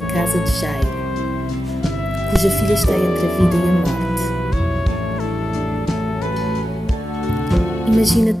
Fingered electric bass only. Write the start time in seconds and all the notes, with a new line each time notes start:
Already playing: A1
0.82 C2
1.84 G1
2.84 E2
3.86 B1
4.86 A1
5.88 A1
6.89 D2
7.91 A1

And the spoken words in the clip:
casa de Jairo, cuja filha está entre a vida e a morte. Imagina-te